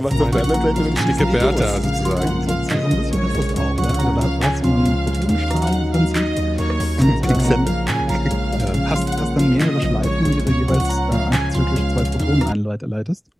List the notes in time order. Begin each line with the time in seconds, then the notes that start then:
0.11 A#1 C#3 G#3 C#4 G#4 A#4 A#5, closed hi-hat
0.32 A#1 F3 F#5 C#6 F#6, closed hi-hat
0.38 closed hi-hat
0.44 A#1, closed hi-hat
0.49 closed hi-hat
0.54 A#3 A#5, closed hi-hat
0.76 F3 F5 F6, closed hi-hat
0.97 A#2 C#3 G#4 G#5, clap, closed hi-hat
1.09 A#1
1.18 A#1 F3 F5 A#5 F6, closed hi-hat
1.40 A#1 G#3, closed hi-hat
1.62 G#3, closed hi-hat
1.69 closed hi-hat
1.76 closed hi-hat
1.83 C#3 F5 F6, closed hi-hat
2.05 F3 C6, closed hi-hat
2.11 closed hi-hat
2.17 F#5 F#6, closed hi-hat
2.22 closed hi-hat
2.27 A#3, closed hi-hat
2.48 F3 F5 F6, closed hi-hat
2.70 C#3 D#5 D#6, clap, closed hi-hat
2.91 A#1 F3, closed hi-hat
3.12 A#1 G#3 C#5 C#6, closed hi-hat
3.35 A#1 G#3, closed hi-hat
3.42 closed hi-hat
3.49 closed hi-hat
3.56 C#2 C#3 G#3 C#5 C#6, closed hi-hat
3.78 C#2 F3 F#5 C#6 F#6, closed hi-hat
3.84 closed hi-hat
3.89 C#2, closed hi-hat
3.94 closed hi-hat
3.99 C#4 A#5, closed hi-hat
4.21 F3 F5 F6, closed hi-hat
4.42 C#3 G#4 G#5, clap, closed hi-hat
4.64 C#2 F3 F5 C6 F6, closed hi-hat
4.86 C#2 G#3, closed hi-hat
5.07 G#3, closed hi-hat
5.15 closed hi-hat
5.22 closed hi-hat
5.29 D#2 D#3 A#3 D#4 F#4 D#5 F5 F6, closed hi-hat
5.50 F#3 A#5, cross-stick, closed hi-hat
5.56 closed hi-hat
5.62 F#5 F#6, closed hi-hat
5.67 closed hi-hat
5.72 D#4, closed hi-hat
5.93 F#3 F5 F6, closed hi-hat
6.15 D#3 D#5 D#6, clap, closed hi-hat
6.37 D#2 F#3, closed hi-hat
6.58 D#2 A#3 C#5 C#6, closed hi-hat
6.70 cross-stick
6.80 D#2 A#3, open hi-hat
7.01 A#1 C#3 A#3 G#4 A#4 C#5 A#5, closed hi-hat
7.23 A#1 F3 F#5 C#6 F#6, closed hi-hat
7.29 closed hi-hat
7.35 A#1, closed hi-hat
7.40 closed hi-hat
7.44 A#3 A#5, closed hi-hat
7.66 F3 F5 F6, closed hi-hat
7.88 A#2 C#3 G#4 G#5, clap, closed hi-hat
7.99 A#1
8.09 A#1 F3 F5 A#5 F6, closed hi-hat
8.31 A#1 G#3, closed hi-hat
8.53 G#3, closed hi-hat
8.60 closed hi-hat
8.67 closed hi-hat
8.74 C#3 F5 F6, closed hi-hat
8.96 F3 C6, closed hi-hat
9.02 closed hi-hat
9.07 F#5 F#6, closed hi-hat
9.12 closed hi-hat
9.17 A#3, closed hi-hat
9.39 F3 F5 F6, closed hi-hat
9.60 C#3 D#5 D#6, clap, closed hi-hat
9.82 A#1 F3, closed hi-hat
10.03 A#1 G#3 C#5 C#6, closed hi-hat
10.25 A#1 G#3, closed hi-hat
10.32 closed hi-hat
10.40 closed hi-hat
10.47 C#2 C#3 G#3 C#4 C#5 C#6, closed hi-hat
10.68 C#2 F3 F#5 C#6 F#6, closed hi-hat
10.74 closed hi-hat
10.80 C#2, closed hi-hat
10.85 closed hi-hat
10.89 C#4 A#5, closed hi-hat
11.12 F3 F5 F6, closed hi-hat
11.33 C#3 G#4 G#5, clap, closed hi-hat
11.55 C#2 F3 F5 C6 F6, closed hi-hat
11.76 C#2 G#3, closed hi-hat
11.98 G#3, closed hi-hat
12.05 closed hi-hat
12.12 closed hi-hat
12.20 D#2 D#3 A#3 D#4 F#4 D#5 F5 F6, closed hi-hat
12.41 F#3 A#5, cross-stick, closed hi-hat
12.47 closed hi-hat